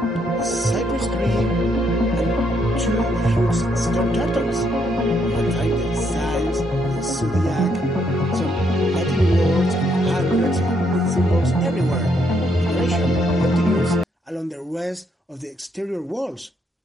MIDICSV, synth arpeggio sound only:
0, 0, Header, 1, 2, 480
1, 0, Start_track
1, 0, Key_signature, -5, "minor"
1, 0, Tempo, 495868
1, 1338, Time_signature, 4, 2, 24, 8
1, 13586, End_track
2, 0, Start_track
2, 0, Title_t, "Synth arpeggio sound"
2, 0, Program_c, 0, 84
2, 20, Note_on_c, 0, 58, 100
2, 72, Note_off_c, 0, 58, 0
2, 141, Note_on_c, 0, 53, 77
2, 227, Note_off_c, 0, 53, 0
2, 261, Note_on_c, 0, 53, 76
2, 373, Note_off_c, 0, 53, 0
2, 379, Note_on_c, 0, 61, 104
2, 467, Note_off_c, 0, 61, 0
2, 499, Note_on_c, 0, 65, 77
2, 587, Note_off_c, 0, 65, 0
2, 620, Note_on_c, 0, 46, 73
2, 672, Note_off_c, 0, 46, 0
2, 740, Note_on_c, 0, 61, 74
2, 792, Note_off_c, 0, 61, 0
2, 861, Note_on_c, 0, 58, 81
2, 948, Note_off_c, 0, 58, 0
2, 981, Note_on_c, 0, 58, 104
2, 1032, Note_off_c, 0, 58, 0
2, 1101, Note_on_c, 0, 53, 71
2, 1188, Note_off_c, 0, 53, 0
2, 1220, Note_on_c, 0, 46, 100
2, 1272, Note_off_c, 0, 46, 0
2, 1340, Note_on_c, 0, 46, 100
2, 1427, Note_off_c, 0, 46, 0
2, 1460, Note_on_c, 0, 53, 98
2, 1547, Note_off_c, 0, 53, 0
2, 1580, Note_on_c, 0, 46, 78
2, 1693, Note_off_c, 0, 46, 0
2, 1699, Note_on_c, 0, 61, 76
2, 1751, Note_off_c, 0, 61, 0
2, 1818, Note_on_c, 0, 53, 78
2, 1932, Note_off_c, 0, 53, 0
2, 1938, Note_on_c, 0, 58, 101
2, 1991, Note_off_c, 0, 58, 0
2, 2057, Note_on_c, 0, 53, 81
2, 2146, Note_off_c, 0, 53, 0
2, 2178, Note_on_c, 0, 53, 75
2, 2292, Note_off_c, 0, 53, 0
2, 2298, Note_on_c, 0, 61, 104
2, 2386, Note_off_c, 0, 61, 0
2, 2419, Note_on_c, 0, 65, 82
2, 2506, Note_off_c, 0, 65, 0
2, 2538, Note_on_c, 0, 46, 73
2, 2591, Note_off_c, 0, 46, 0
2, 2658, Note_on_c, 0, 61, 74
2, 2711, Note_off_c, 0, 61, 0
2, 2777, Note_on_c, 0, 58, 84
2, 2866, Note_off_c, 0, 58, 0
2, 2897, Note_on_c, 0, 58, 107
2, 2950, Note_off_c, 0, 58, 0
2, 3018, Note_on_c, 0, 53, 75
2, 3106, Note_off_c, 0, 53, 0
2, 3138, Note_on_c, 0, 46, 103
2, 3191, Note_off_c, 0, 46, 0
2, 3258, Note_on_c, 0, 46, 101
2, 3346, Note_off_c, 0, 46, 0
2, 3378, Note_on_c, 0, 53, 101
2, 3466, Note_off_c, 0, 53, 0
2, 3498, Note_on_c, 0, 46, 72
2, 3612, Note_off_c, 0, 46, 0
2, 3618, Note_on_c, 0, 61, 73
2, 3671, Note_off_c, 0, 61, 0
2, 3739, Note_on_c, 0, 53, 79
2, 3852, Note_off_c, 0, 53, 0
2, 3858, Note_on_c, 0, 58, 107
2, 3911, Note_off_c, 0, 58, 0
2, 3977, Note_on_c, 0, 53, 77
2, 4066, Note_off_c, 0, 53, 0
2, 4098, Note_on_c, 0, 53, 73
2, 4212, Note_off_c, 0, 53, 0
2, 4219, Note_on_c, 0, 61, 105
2, 4306, Note_off_c, 0, 61, 0
2, 4338, Note_on_c, 0, 65, 76
2, 4426, Note_off_c, 0, 65, 0
2, 4459, Note_on_c, 0, 46, 72
2, 4511, Note_off_c, 0, 46, 0
2, 4579, Note_on_c, 0, 61, 73
2, 4631, Note_off_c, 0, 61, 0
2, 4697, Note_on_c, 0, 58, 80
2, 4786, Note_off_c, 0, 58, 0
2, 4819, Note_on_c, 0, 58, 106
2, 4871, Note_off_c, 0, 58, 0
2, 4939, Note_on_c, 0, 53, 72
2, 5027, Note_off_c, 0, 53, 0
2, 5059, Note_on_c, 0, 46, 99
2, 5111, Note_off_c, 0, 46, 0
2, 5179, Note_on_c, 0, 46, 109
2, 5267, Note_off_c, 0, 46, 0
2, 5299, Note_on_c, 0, 53, 98
2, 5386, Note_off_c, 0, 53, 0
2, 5420, Note_on_c, 0, 46, 75
2, 5533, Note_off_c, 0, 46, 0
2, 5539, Note_on_c, 0, 61, 73
2, 5591, Note_off_c, 0, 61, 0
2, 5660, Note_on_c, 0, 53, 79
2, 5773, Note_off_c, 0, 53, 0
2, 5781, Note_on_c, 0, 58, 99
2, 5832, Note_off_c, 0, 58, 0
2, 5900, Note_on_c, 0, 53, 80
2, 5987, Note_off_c, 0, 53, 0
2, 6019, Note_on_c, 0, 53, 75
2, 6133, Note_off_c, 0, 53, 0
2, 6139, Note_on_c, 0, 61, 103
2, 6227, Note_off_c, 0, 61, 0
2, 6260, Note_on_c, 0, 65, 79
2, 6347, Note_off_c, 0, 65, 0
2, 6379, Note_on_c, 0, 53, 76
2, 6467, Note_off_c, 0, 53, 0
2, 6500, Note_on_c, 0, 49, 75
2, 6607, Note_off_c, 0, 49, 0
2, 6619, Note_on_c, 0, 49, 79
2, 6733, Note_off_c, 0, 49, 0
2, 6739, Note_on_c, 0, 58, 76
2, 6852, Note_off_c, 0, 58, 0
2, 6858, Note_on_c, 0, 61, 74
2, 6972, Note_off_c, 0, 61, 0
2, 6978, Note_on_c, 0, 46, 72
2, 7066, Note_off_c, 0, 46, 0
2, 7100, Note_on_c, 0, 42, 102
2, 7187, Note_off_c, 0, 42, 0
2, 7219, Note_on_c, 0, 49, 100
2, 7306, Note_off_c, 0, 49, 0
2, 7339, Note_on_c, 0, 54, 102
2, 7427, Note_off_c, 0, 54, 0
2, 7460, Note_on_c, 0, 58, 76
2, 7512, Note_off_c, 0, 58, 0
2, 7579, Note_on_c, 0, 49, 81
2, 7692, Note_off_c, 0, 49, 0
2, 7699, Note_on_c, 0, 54, 104
2, 7751, Note_off_c, 0, 54, 0
2, 7818, Note_on_c, 0, 49, 82
2, 7906, Note_off_c, 0, 49, 0
2, 7939, Note_on_c, 0, 49, 74
2, 8053, Note_off_c, 0, 49, 0
2, 8058, Note_on_c, 0, 58, 102
2, 8146, Note_off_c, 0, 58, 0
2, 8178, Note_on_c, 0, 61, 77
2, 8266, Note_off_c, 0, 61, 0
2, 8297, Note_on_c, 0, 42, 74
2, 8351, Note_off_c, 0, 42, 0
2, 8417, Note_on_c, 0, 58, 73
2, 8470, Note_off_c, 0, 58, 0
2, 8536, Note_on_c, 0, 54, 78
2, 8625, Note_off_c, 0, 54, 0
2, 8656, Note_on_c, 0, 54, 106
2, 8710, Note_off_c, 0, 54, 0
2, 8778, Note_on_c, 0, 49, 70
2, 8866, Note_off_c, 0, 49, 0
2, 8897, Note_on_c, 0, 42, 101
2, 8950, Note_off_c, 0, 42, 0
2, 9017, Note_on_c, 0, 42, 106
2, 9106, Note_off_c, 0, 42, 0
2, 9136, Note_on_c, 0, 49, 103
2, 9225, Note_off_c, 0, 49, 0
2, 9257, Note_on_c, 0, 54, 103
2, 9346, Note_off_c, 0, 54, 0
2, 9377, Note_on_c, 0, 58, 77
2, 9430, Note_off_c, 0, 58, 0
2, 9498, Note_on_c, 0, 49, 79
2, 9612, Note_off_c, 0, 49, 0
2, 9619, Note_on_c, 0, 54, 99
2, 9671, Note_off_c, 0, 54, 0
2, 9739, Note_on_c, 0, 49, 77
2, 9827, Note_off_c, 0, 49, 0
2, 9858, Note_on_c, 0, 49, 77
2, 9972, Note_off_c, 0, 49, 0
2, 9979, Note_on_c, 0, 58, 105
2, 10067, Note_off_c, 0, 58, 0
2, 10100, Note_on_c, 0, 61, 81
2, 10187, Note_off_c, 0, 61, 0
2, 10220, Note_on_c, 0, 42, 74
2, 10272, Note_off_c, 0, 42, 0
2, 10339, Note_on_c, 0, 58, 78
2, 10391, Note_off_c, 0, 58, 0
2, 10458, Note_on_c, 0, 54, 85
2, 10546, Note_off_c, 0, 54, 0
2, 10578, Note_on_c, 0, 54, 100
2, 10631, Note_off_c, 0, 54, 0
2, 10699, Note_on_c, 0, 49, 72
2, 10787, Note_off_c, 0, 49, 0
2, 10818, Note_on_c, 0, 42, 97
2, 10871, Note_off_c, 0, 42, 0
2, 10939, Note_on_c, 0, 41, 109
2, 11026, Note_off_c, 0, 41, 0
2, 11059, Note_on_c, 0, 48, 101
2, 11147, Note_off_c, 0, 48, 0
2, 11179, Note_on_c, 0, 53, 100
2, 11267, Note_off_c, 0, 53, 0
2, 11299, Note_on_c, 0, 57, 76
2, 11352, Note_off_c, 0, 57, 0
2, 11420, Note_on_c, 0, 48, 78
2, 11533, Note_off_c, 0, 48, 0
2, 11540, Note_on_c, 0, 53, 105
2, 11592, Note_off_c, 0, 53, 0
2, 11660, Note_on_c, 0, 48, 85
2, 11747, Note_off_c, 0, 48, 0
2, 11781, Note_on_c, 0, 48, 77
2, 11893, Note_off_c, 0, 48, 0
2, 11901, Note_on_c, 0, 57, 108
2, 11988, Note_off_c, 0, 57, 0
2, 12020, Note_on_c, 0, 60, 79
2, 12107, Note_off_c, 0, 60, 0
2, 12139, Note_on_c, 0, 41, 76
2, 12191, Note_off_c, 0, 41, 0
2, 12259, Note_on_c, 0, 57, 78
2, 12312, Note_off_c, 0, 57, 0
2, 12379, Note_on_c, 0, 53, 88
2, 12466, Note_off_c, 0, 53, 0
2, 12500, Note_on_c, 0, 53, 106
2, 12552, Note_off_c, 0, 53, 0
2, 12619, Note_on_c, 0, 48, 76
2, 12707, Note_off_c, 0, 48, 0
2, 12739, Note_on_c, 0, 41, 104
2, 12791, Note_off_c, 0, 41, 0
2, 12860, Note_on_c, 0, 41, 106
2, 12947, Note_off_c, 0, 41, 0
2, 12979, Note_on_c, 0, 48, 98
2, 13067, Note_off_c, 0, 48, 0
2, 13099, Note_on_c, 0, 53, 97
2, 13186, Note_off_c, 0, 53, 0
2, 13219, Note_on_c, 0, 57, 75
2, 13271, Note_off_c, 0, 57, 0
2, 13339, Note_on_c, 0, 48, 83
2, 13452, Note_off_c, 0, 48, 0
2, 13459, Note_on_c, 0, 53, 106
2, 13511, Note_off_c, 0, 53, 0
2, 13586, End_track
0, 0, End_of_file